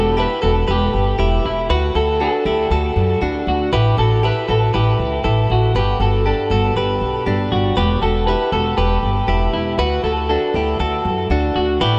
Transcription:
0.00 0.24 E1 medium
0.00 0.17 F#4 soft
0.00 0.18 A4 medium
0.17 0.41 E4 soft
0.17 0.42 G4 medium
0.17 0.44 B4 medium
0.42 0.64 E1 medium
0.42 0.68 F#4 medium
0.42 0.67 A4 medium
0.68 0.89 E1 medium
0.68 1.16 G4 medium
0.68 1.16 B4 medium
0.94 1.15 G1 medium
1.19 1.40 E1 medium
1.19 1.67 E4 medium
1.19 1.66 G4 medium
1.45 1.66 E1 medium
1.45 1.71 E4 medium
1.70 1.91 D2 medium
1.70 1.95 F#4 medium
1.70 1.95 B4 medium
1.95 2.26 D2 medium
1.95 2.19 F#4 soft
1.95 2.21 A4 medium
2.20 2.46 D4 medium
2.20 2.46 F#4 medium
2.20 3.18 A4 medium
2.45 2.66 D2 medium
2.45 2.71 E4 soft
2.45 2.71 G4 medium
2.70 2.91 D2 medium
2.70 3.19 F#4 medium
2.70 3.19 A4 medium
2.96 3.17 F#2 medium
3.21 3.42 D2 medium
3.21 3.70 D4 medium
3.21 3.69 F#4 medium
3.47 3.68 D2 medium
3.47 3.71 F#4 medium
3.72 3.93 A1 medium
3.72 3.98 E4 medium
3.72 3.99 G4 medium
3.72 3.98 B4 medium
3.97 4.29 A1 medium
3.97 4.23 F#4 soft
3.97 4.23 A4 medium
4.23 4.48 E4 medium
4.23 4.48 G4 medium
4.23 4.50 B4 medium
4.48 4.69 A1 medium
4.48 4.74 F#4 soft
4.48 4.74 A4 medium
4.74 4.95 A1 medium
4.74 5.22 E4 medium
4.74 5.46 G4 medium
4.74 5.21 B4 medium
4.99 5.20 C#2 medium
5.24 5.45 A1 medium
5.24 5.72 E4 medium
5.24 5.72 A4 medium
5.50 5.70 A1 medium
5.50 5.76 F#4 medium
5.75 5.95 G1 medium
5.75 6.01 G4 medium
5.75 6.00 B4 loud
6.00 6.31 G1 medium
6.00 6.25 F#4 soft
6.00 6.26 A4 medium
6.26 6.51 D4 soft
6.26 6.51 G4 medium
6.26 7.23 A4 medium
6.50 6.71 G1 medium
6.50 6.76 F#4 medium
6.50 6.76 A4 medium
6.76 6.97 G1 medium
6.76 7.24 G4 medium
6.76 7.24 B4 medium
7.01 7.22 B1 medium
7.26 7.47 G1 medium
7.26 7.74 D4 medium
7.26 7.74 G4 medium
7.52 7.72 G1 medium
7.52 7.77 F#4 medium
7.77 7.98 E1 medium
7.77 8.02 G4 medium
7.77 8.01 B4 medium
8.02 8.33 E1 medium
8.02 8.28 F#4 soft
8.02 8.27 A4 medium
8.27 8.53 E4 medium
8.27 8.53 G4 medium
8.27 8.52 B4 medium
8.52 8.73 E1 medium
8.52 8.78 F#4 soft
8.52 8.77 A4 medium
8.78 8.99 E1 medium
8.78 9.26 G4 medium
8.78 9.25 B4 medium
9.03 9.24 G1 medium
9.28 9.49 E1 medium
9.28 9.76 E4 medium
9.28 9.76 G4 medium
9.53 9.74 E1 medium
9.53 9.78 E4 medium
9.78 9.99 D2 medium
9.78 10.04 F#4 medium
9.78 10.04 B4 medium
10.04 10.35 D2 medium
10.04 10.29 F#4 soft
10.04 10.30 A4 medium
10.29 10.55 D4 medium
10.29 10.55 F#4 medium
10.29 11.27 A4 medium
10.54 10.75 D2 medium
10.54 10.80 E4 medium
10.54 10.80 G4 medium
10.79 11.01 D2 medium
10.79 11.28 F#4 medium
10.79 11.28 A4 medium
11.05 11.26 F#2 medium
11.30 11.51 D2 medium
11.30 11.79 D4 medium
11.30 11.78 F#4 medium
11.55 11.76 D2 medium
11.55 11.79 F#4 medium
11.81 11.98 A1 medium
11.81 11.98 E4 medium
11.81 11.98 G4 medium
11.81 11.98 B4 medium

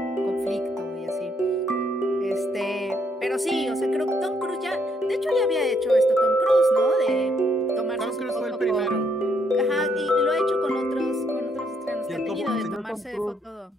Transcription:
0.00 0.47 B3 medium
0.00 0.42 G5 medium
0.17 0.46 G4 medium
0.47 1.07 D5 medium
0.77 1.69 A5 medium
1.08 1.69 D5 medium
1.39 1.69 F#4 medium
1.68 2.91 B3 medium
1.68 2.26 D6 medium
2.02 3.22 G4 medium
2.31 2.91 D5 medium
2.61 2.92 B5 medium
2.90 3.51 D5 medium
2.90 3.52 A5 medium
3.23 3.52 G4 medium
3.49 4.71 C4 medium
3.49 4.07 G5 medium
3.82 5.00 G4 medium
4.08 4.70 D5 medium
4.08 4.95 G5 medium
4.41 5.31 C6 medium
4.72 5.31 D5 medium
5.02 5.31 G4 medium
5.29 6.49 B4 medium
5.29 6.14 B5 medium
5.61 6.77 A4 medium
5.90 6.48 C5 medium
6.17 6.45 E6 medium
6.46 7.08 C5 medium
6.46 6.60 D6 medium
6.76 7.08 A4 medium
6.76 7.05 C6 medium
7.07 8.28 C4 medium
7.07 7.63 A5 medium
7.38 8.59 F#4 medium
7.69 8.28 D5 medium
7.99 8.90 C6 medium
8.29 8.89 D5 medium
8.61 8.90 F#4 medium
8.87 10.10 A3 medium
8.87 9.81 D6 medium
9.21 10.38 G4 medium
9.51 10.09 B4 medium
9.78 10.70 A5 medium
9.78 10.10 F#6 medium
10.08 10.69 B4 medium
10.08 10.22 E6 medium
10.39 10.69 G4 medium
10.39 10.70 D6 medium
10.69 11.87 C4 medium
10.69 11.25 C6 medium
11.00 12.17 E4 medium
11.29 11.86 D5 medium
11.59 12.47 C6 medium
11.87 12.46 D5 medium
12.18 12.47 E4 medium
12.47 12.76 A3 medium
12.47 12.76 D6 medium

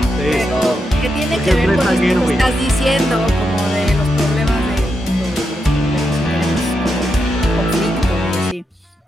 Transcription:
0.00 0.30 B1 medium
0.00 0.26 B2 medium
0.00 0.87 F#3 medium
0.00 0.26 F#3 medium
0.00 0.87 B3 soft
0.00 0.88 D4 medium
0.00 kick medium
0.00 ride medium
0.05 0.61 F#4 medium
0.32 0.60 B1 medium
0.32 0.56 B2 medium
0.32 0.56 F#3 medium
0.32 ride medium
0.62 muted overdriven electric guitar stroke medium
0.62 muted fingered electric bass stroke soft
0.62 snare loud
0.62 ride medium
0.91 1.47 D2 medium
0.91 1.50 D3 medium
0.91 1.48 D3 medium
0.91 1.50 A3 medium
0.91 1.48 A3 medium
0.91 1.50 D4 loud
0.91 1.49 D4 medium
0.91 kick loud
0.91 ride medium
1.22 ride medium
1.50 1.79 E2 medium
1.50 1.80 E3 medium
1.50 2.65 F#3 medium
1.50 2.65 B3 soft
1.50 1.80 B3 medium
1.50 2.66 D4 medium
1.50 1.80 E4 loud
1.50 kick loud
1.50 ride medium
1.80 2.36 B1 medium
1.80 2.39 B2 medium
1.80 2.39 F#3 medium
1.80 2.39 B3 medium
1.80 1.95 D5 loud
1.80 snare loud
1.80 ride medium
1.97 2.54 D5 medium
2.10 ride medium
2.40 2.68 B1 medium
2.40 2.69 B2 loud
2.40 2.69 F#3 loud
2.40 2.69 B3 loud
2.40 kick medium
2.40 ride medium
2.54 2.97 A4 medium
2.67 3.25 A1 medium
2.67 3.28 A2 medium
2.67 3.24 E3 medium
2.67 3.28 E3 medium
2.67 2.95 A3 medium
2.67 3.28 A3 loud
2.67 3.25 E4 medium
2.67 kick medium
2.67 ride medium
2.96 3.86 A3 medium
2.96 4.72 F#4 loud
2.96 snare loud
2.96 ride medium
3.27 3.84 F#2 medium
3.27 3.67 C#3 medium
3.27 3.67 F#3 soft
3.27 3.88 F#3 medium
3.27 3.68 C#4 medium
3.27 3.88 C#4 medium
3.27 3.89 F#4 medium
3.27 kick loud
3.27 ride medium
3.58 ride medium
3.87 4.43 D2 medium
3.87 4.27 D3 medium
3.87 4.46 D3 medium
3.87 4.27 A3 soft
3.87 4.47 A3 loud
3.87 4.28 D4 medium
3.87 4.47 D4 loud
3.87 kick loud
3.87 ride medium
4.18 snare loud
4.18 ride medium
4.46 4.75 B1 medium
4.46 4.76 B2 medium
4.46 4.86 F#3 medium
4.46 4.76 F#3 loud
4.46 4.86 B3 medium
4.46 4.76 B3 loud
4.46 4.86 D4 medium
4.46 kick medium
4.46 ride medium
4.77 5.05 B1 medium
4.77 5.01 B2 medium
4.77 5.01 F#3 medium
4.77 kick medium
4.77 ride medium
5.06 5.35 B1 medium
5.06 5.31 B2 medium
5.06 5.31 F#3 medium
5.06 ride medium
5.23 snare soft
5.36 muted overdriven electric guitar stroke medium
5.36 muted fingered electric bass stroke soft
5.36 snare loud
5.36 ride medium
5.64 6.21 D2 medium
5.64 6.21 D3 medium
5.64 6.24 D3 medium
5.64 6.22 A3 soft
5.64 6.25 A3 medium
5.64 6.22 D4 medium
5.64 6.25 D4 medium
5.64 kick loud
5.64 ride medium
5.96 snare medium
6.11 snare medium
6.23 6.53 E2 medium
6.23 6.54 E3 medium
6.23 7.09 F#3 medium
6.23 7.10 B3 soft
6.23 6.54 B3 medium
6.23 7.10 D4 medium
6.23 6.54 E4 medium
6.41 snare medium
6.55 7.10 B1 medium
6.55 7.13 B2 medium
6.55 7.13 F#3 medium
6.55 7.13 B3 medium
6.55 6.69 D5 medium
6.55 snare medium
6.71 7.27 D5 medium
6.86 snare medium
7.01 snare medium
7.14 7.41 B1 medium
7.14 7.44 B2 medium
7.14 7.45 F#3 loud
7.14 7.45 B3 loud
7.14 kick medium
7.14 ride medium
7.14 crash medium
7.30 7.73 A4 medium
7.42 7.99 A1 medium
7.42 8.03 A2 medium
7.42 7.99 E3 medium
7.42 8.03 E3 medium
7.42 7.72 A3 soft
7.42 8.04 A3 loud
7.42 8.00 E4 medium
7.42 kick loud
7.42 ride medium
7.72 8.51 A3 medium
7.72 8.51 F#4 loud
7.72 snare loud
7.72 ride medium
8.03 8.51 F#2 medium
8.03 8.43 C#3 medium
8.03 8.51 F#3 medium
8.03 8.43 F#3 medium
8.03 8.51 C#4 loud
8.03 8.43 C#4 medium
8.03 8.51 F#4 loud
8.03 kick loud
8.03 ride medium
8.33 ride medium

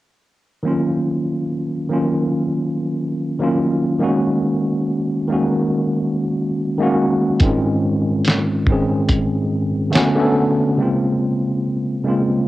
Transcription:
0.63 1.44 D#3 medium
0.63 1.44 F#3 medium
0.63 1.45 A#3 medium
0.63 1.45 C#4 medium
0.67 1.46 F4 medium
1.89 2.84 D#3 medium
1.89 2.84 F#3 medium
1.89 2.85 A#3 medium
1.89 2.85 C#4 medium
1.93 2.86 F4 medium
3.39 3.80 D#3 medium
3.39 3.80 F#3 medium
3.39 3.81 A#3 medium
3.39 3.81 C#4 medium
3.44 3.82 F4 medium
3.99 4.81 D#3 medium
3.99 4.81 G#3 medium
3.99 4.82 A#3 medium
3.99 4.83 C#4 medium
4.03 4.83 F#4 medium
5.28 6.22 D#3 medium
5.28 6.23 G#3 medium
5.28 6.23 A#3 medium
5.28 6.24 C#4 medium
5.33 6.24 F#4 medium
6.78 7.18 D#3 medium
6.78 7.19 G#3 medium
6.78 7.19 A#3 medium
6.78 7.20 C#4 medium
6.82 7.20 F#4 loud
7.40 8.20 G#2 medium
7.40 8.21 D#3 medium
7.40 8.21 G#3 medium
7.40 8.22 C4 medium
7.40 kick loud
7.40 closed hi-hat medium
7.44 8.22 C#4 medium
7.44 8.23 F4 medium
8.24 snare loud
8.24 closed hi-hat medium
8.67 9.61 G#2 medium
8.67 9.61 D#3 medium
8.67 9.62 G#3 medium
8.67 9.62 C4 medium
8.67 kick medium
8.71 9.63 C#4 medium
8.71 9.63 G#4 medium
9.09 kick medium
9.09 closed hi-hat medium
9.91 10.11 D3 loud
9.91 10.12 A3 loud
9.91 10.12 B3 medium
9.91 10.13 C#4 loud
9.91 closed hi-hat medium
9.95 10.14 F#4 loud
9.95 snare loud
10.16 10.56 D3 loud
10.16 10.57 A3 medium
10.16 10.57 B3 medium
10.16 10.58 C#4 medium
10.20 10.58 A4 loud
10.78 11.58 C#3 medium
10.78 11.59 G#3 medium
10.78 11.59 A#3 medium
10.78 11.60 C4 medium
10.82 11.61 F4 medium
12.04 12.47 C#3 medium
12.04 12.47 G#3 medium
12.04 12.47 A#3 medium
12.04 12.47 C4 medium
12.08 12.47 F4 medium

